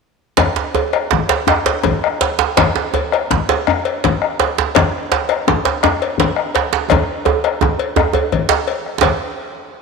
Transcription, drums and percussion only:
0.37 bombo rim, bombo low, cowbell, djembe slap, djembe tone, djembe bass
0.56 djembe slap
0.75 cowbell, djembe tone
0.93 bombo rim, cowbell
1.11 bombo low, djembe slap
1.29 cowbell, djembe slap
1.47 bombo rim, djembe slap, djembe bass
1.66 bombo rim, cowbell, djembe slap
1.83 bombo low, cowbell, djembe slap, djembe tone
2.04 bombo rim
2.21 cowbell, djembe slap
2.39 djembe slap
2.57 bombo rim, bombo low, cowbell, djembe slap, djembe tone, djembe bass
2.76 djembe slap
2.94 cowbell, djembe tone
3.12 bombo rim, cowbell
3.31 bombo low, djembe slap, djembe tone
3.49 cowbell, djembe slap
3.67 bombo rim, djembe bass
3.85 bombo rim, cowbell
4.04 bombo low, cowbell, djembe slap, djembe tone
4.22 bombo rim
4.40 cowbell, djembe slap
4.58 djembe slap
4.75 bombo rim, bombo low, cowbell, djembe slap, djembe tone, djembe bass
5.12 cowbell, djembe slap
5.29 bombo rim, cowbell
5.47 bombo low, djembe slap, djembe tone
5.65 cowbell, djembe slap
5.83 bombo rim, djembe slap, djembe bass
6.01 bombo rim, cowbell
6.18 bombo low, cowbell, djembe slap, djembe tone
6.36 bombo rim
6.55 cowbell, djembe slap
6.73 djembe slap
6.90 bombo rim, bombo low, cowbell, djembe slap, djembe tone, djembe bass
7.25 bombo rim, cowbell, djembe tone
7.44 bombo rim, cowbell
7.61 bombo low, djembe slap, djembe tone
7.79 cowbell
7.96 bombo rim, djembe tone, djembe bass
8.13 cowbell, djembe slap, djembe tone
8.32 bombo rim, bombo low, cowbell, djembe tone
8.49 bombo rim, djembe slap
8.68 bombo rim, cowbell, djembe slap
8.86 bombo rim
9.01 bombo low, cowbell, djembe slap, djembe bass

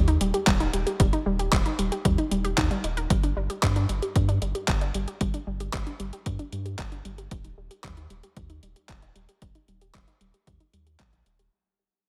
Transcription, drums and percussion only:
0.08 closed hi-hat
0.21 closed hi-hat
0.34 closed hi-hat
0.47 kick, clap, closed hi-hat
0.60 closed hi-hat
0.73 closed hi-hat
0.87 closed hi-hat
1.00 kick, closed hi-hat
1.13 closed hi-hat
1.39 closed hi-hat
1.52 kick, clap, closed hi-hat
1.66 closed hi-hat
1.79 closed hi-hat
1.92 closed hi-hat
2.05 kick, closed hi-hat
2.18 closed hi-hat
2.31 closed hi-hat
2.45 closed hi-hat
2.58 kick, clap, closed hi-hat
2.71 closed hi-hat
2.84 closed hi-hat
2.97 closed hi-hat
3.10 kick, closed hi-hat
3.23 closed hi-hat
3.50 closed hi-hat
3.63 kick, clap, closed hi-hat
3.76 closed hi-hat
3.89 closed hi-hat
4.02 closed hi-hat
4.16 kick, closed hi-hat
4.29 closed hi-hat
4.42 closed hi-hat
4.55 closed hi-hat
4.68 kick, clap, closed hi-hat
4.81 closed hi-hat
4.94 closed hi-hat
5.08 closed hi-hat
5.21 kick, closed hi-hat
5.34 closed hi-hat
5.60 closed hi-hat
5.73 kick, clap, closed hi-hat
5.87 closed hi-hat
6.00 closed hi-hat
6.13 closed hi-hat
6.26 kick, closed hi-hat
6.39 closed hi-hat
6.52 closed hi-hat
6.66 closed hi-hat
6.79 kick, clap, closed hi-hat
6.92 closed hi-hat
7.05 closed hi-hat
7.18 closed hi-hat
7.31 kick, closed hi-hat
7.45 closed hi-hat
7.71 closed hi-hat
7.84 kick, clap, closed hi-hat
7.97 closed hi-hat
8.10 closed hi-hat
8.23 closed hi-hat
8.37 kick, closed hi-hat
8.50 closed hi-hat
8.63 closed hi-hat
8.76 closed hi-hat
8.89 kick, clap, closed hi-hat
9.02 closed hi-hat
9.16 closed hi-hat
9.29 closed hi-hat
9.42 kick, closed hi-hat
9.55 closed hi-hat
9.68 closed hi-hat
9.81 closed hi-hat
9.95 kick, clap, closed hi-hat
10.08 closed hi-hat
10.21 closed hi-hat
10.34 closed hi-hat
10.47 kick, closed hi-hat
10.60 closed hi-hat
10.74 closed hi-hat
10.87 closed hi-hat
11.00 kick, clap, closed hi-hat
11.13 closed hi-hat
11.26 closed hi-hat
11.39 closed hi-hat

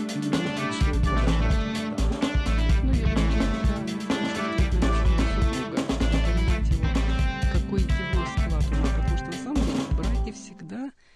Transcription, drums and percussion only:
0.09 closed hi-hat
0.22 closed hi-hat
0.33 snare, closed hi-hat
0.45 snare
0.57 closed hi-hat
0.80 kick, closed hi-hat
0.93 closed hi-hat
1.03 kick, closed hi-hat
1.16 snare
1.27 snare, closed hi-hat
1.50 kick, closed hi-hat
1.75 closed hi-hat
1.98 snare, closed hi-hat
2.11 snare
2.22 snare, closed hi-hat
2.35 kick
2.46 snare, closed hi-hat
2.58 closed hi-hat
2.69 kick, closed hi-hat
2.93 kick, closed hi-hat
3.06 kick
3.16 snare, closed hi-hat
3.30 snare
3.40 snare, closed hi-hat
3.53 snare
3.64 kick, closed hi-hat
3.76 closed hi-hat
3.87 closed hi-hat
4.00 closed hi-hat
4.10 snare, closed hi-hat
4.24 snare
4.35 closed hi-hat
4.58 kick, closed hi-hat
4.71 closed hi-hat
4.82 snare, closed hi-hat
4.96 snare
5.05 kick, closed hi-hat
5.18 snare, closed hi-hat
5.42 kick, closed hi-hat
5.53 closed hi-hat
5.77 snare, closed hi-hat
5.89 snare, closed hi-hat
6.00 snare, closed hi-hat
6.12 snare, closed hi-hat
6.25 closed hi-hat
6.37 closed hi-hat
6.48 kick, closed hi-hat
6.71 kick, closed hi-hat
6.83 kick
6.95 snare, closed hi-hat
7.08 snare
7.19 kick, closed hi-hat
7.42 kick, closed hi-hat
7.54 kick, closed hi-hat
7.78 kick, closed hi-hat
7.89 kick, closed hi-hat
8.13 kick, closed hi-hat
8.37 kick, closed hi-hat
8.50 closed hi-hat
8.61 kick, closed hi-hat
8.72 snare
8.84 snare, closed hi-hat
9.08 kick, closed hi-hat
9.32 closed hi-hat
9.55 snare, closed hi-hat
9.61 snare, closed hi-hat
9.67 snare, closed hi-hat
9.74 snare, closed hi-hat
9.78 snare, closed hi-hat
9.91 kick
10.03 snare, closed hi-hat
10.15 closed hi-hat

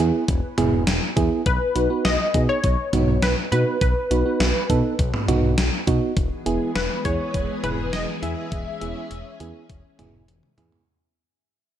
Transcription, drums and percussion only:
0.28 kick, closed hi-hat
0.58 closed hi-hat, mid tom
0.87 snare, closed hi-hat
1.17 kick, closed hi-hat
1.46 kick, closed hi-hat
1.76 closed hi-hat
2.05 snare, closed hi-hat
2.34 kick, closed hi-hat
2.64 kick, closed hi-hat
2.93 closed hi-hat, mid tom
3.22 snare, closed hi-hat
3.52 closed hi-hat
3.81 kick, closed hi-hat
4.11 closed hi-hat
4.40 snare, closed hi-hat
4.70 kick, closed hi-hat
4.99 kick, closed hi-hat
5.14 mid tom
5.28 closed hi-hat, mid tom
5.58 snare, closed hi-hat
5.87 kick, closed hi-hat
6.17 kick, closed hi-hat
6.46 closed hi-hat
6.75 snare, closed hi-hat
7.05 kick, closed hi-hat
7.34 kick, closed hi-hat
7.64 closed hi-hat, mid tom
7.93 snare, closed hi-hat
8.23 closed hi-hat
8.52 kick, closed hi-hat
8.81 closed hi-hat
9.11 closed hi-hat
9.40 closed hi-hat
9.70 kick, closed hi-hat
9.99 closed hi-hat, mid tom
10.28 closed hi-hat, high tom
10.43 mid tom
10.58 closed hi-hat, mid tom
10.72 floor tom

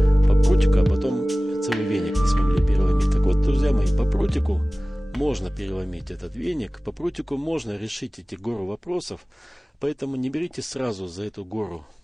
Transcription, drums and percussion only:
0.44 shaker
0.86 kick
1.29 shaker
1.72 finger snap
2.15 shaker
2.58 kick
3.01 shaker
3.86 shaker
4.29 kick
4.72 shaker
5.15 finger snap
5.58 shaker
6.00 kick
6.43 shaker
7.29 shaker
7.72 kick
8.15 shaker
8.58 finger snap
9.00 shaker

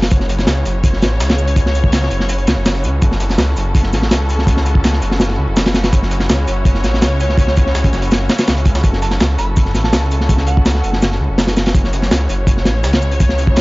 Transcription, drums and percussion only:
0.02 snare, closed hi-hat
0.10 kick, closed hi-hat, shaker
0.20 snare
0.29 snare, closed hi-hat, shaker
0.39 snare
0.47 snare, closed hi-hat, shaker
0.65 snare, closed hi-hat, shaker
0.84 kick, closed hi-hat, shaker
0.93 snare
1.02 snare, closed hi-hat, shaker
1.20 snare, closed hi-hat, shaker
1.29 snare, closed hi-hat
1.38 shaker
1.47 closed hi-hat
1.56 kick, closed hi-hat, shaker
1.66 snare
1.75 closed hi-hat, shaker
1.84 kick
1.92 snare, closed hi-hat, shaker
2.03 snare
2.10 closed hi-hat, shaker
2.20 snare
2.29 closed hi-hat, shaker
2.38 closed hi-hat
2.47 snare, closed hi-hat, shaker
2.66 snare, closed hi-hat, shaker
2.75 snare
2.84 closed hi-hat, shaker
3.02 kick, closed hi-hat, shaker
3.12 snare
3.20 snare, closed hi-hat, shaker
3.30 snare
3.38 snare, closed hi-hat, shaker
3.57 snare, closed hi-hat, shaker
3.75 kick, closed hi-hat, shaker
3.83 snare
3.93 snare, closed hi-hat, shaker
4.02 snare
4.11 snare, closed hi-hat, shaker
4.29 closed hi-hat, shaker
4.38 snare
4.47 kick, closed hi-hat, shaker
4.57 snare
4.66 closed hi-hat, shaker
4.75 kick
4.84 snare, closed hi-hat, shaker
4.93 snare
5.02 closed hi-hat, shaker
5.11 snare
5.20 snare, closed hi-hat, shaker
5.30 snare
5.57 snare, closed hi-hat, shaker
5.66 snare, closed hi-hat
5.74 snare, closed hi-hat, shaker
5.84 snare, closed hi-hat
5.93 kick, closed hi-hat, shaker
6.03 snare
6.11 snare, closed hi-hat, shaker
6.20 snare
6.29 snare, closed hi-hat, shaker
6.48 snare, closed hi-hat, shaker
6.65 kick, closed hi-hat, shaker
6.74 snare
6.84 snare, closed hi-hat, shaker
6.94 snare
7.02 snare, closed hi-hat, shaker
7.20 closed hi-hat, shaker
7.29 snare
7.38 kick, closed hi-hat, shaker
7.47 snare
7.57 kick, closed hi-hat, shaker
7.66 snare
7.75 snare, closed hi-hat, shaker
7.84 kick, closed hi-hat
7.93 snare, shaker
8.02 snare, closed hi-hat
8.11 snare, closed hi-hat, shaker
8.29 snare, closed hi-hat, shaker
8.39 snare, closed hi-hat, shaker
8.48 snare, closed hi-hat, shaker
8.56 closed hi-hat
8.65 kick, closed hi-hat, shaker
8.75 snare, shaker
8.84 kick, closed hi-hat, shaker
8.93 snare
9.02 snare, closed hi-hat, shaker
9.11 snare
9.20 snare, closed hi-hat, shaker
9.38 snare, closed hi-hat, shaker
9.57 kick, closed hi-hat, shaker
9.65 snare
9.75 snare, closed hi-hat, shaker
9.84 snare
9.93 snare, closed hi-hat, shaker
10.11 closed hi-hat, shaker
10.20 snare
10.29 kick, closed hi-hat, shaker
10.37 snare
10.47 closed hi-hat, shaker
10.57 kick
10.66 snare, closed hi-hat, shaker
10.75 snare
10.84 closed hi-hat, shaker
10.93 snare
11.02 snare, closed hi-hat, shaker
11.12 snare
11.38 snare, closed hi-hat, shaker
11.47 snare, closed hi-hat
11.56 snare, closed hi-hat, shaker
11.66 snare, closed hi-hat
11.74 kick, closed hi-hat, shaker
11.84 snare
11.93 snare, closed hi-hat, shaker
12.02 snare
12.11 snare, closed hi-hat, shaker
12.29 snare, closed hi-hat, shaker
12.47 kick, closed hi-hat, shaker
12.57 snare
12.65 snare, closed hi-hat, shaker
12.84 snare, closed hi-hat, shaker
12.93 snare, closed hi-hat
13.02 shaker
13.11 closed hi-hat
13.20 kick, closed hi-hat, shaker
13.29 snare
13.38 closed hi-hat, shaker
13.47 kick
13.56 snare, closed hi-hat, shaker

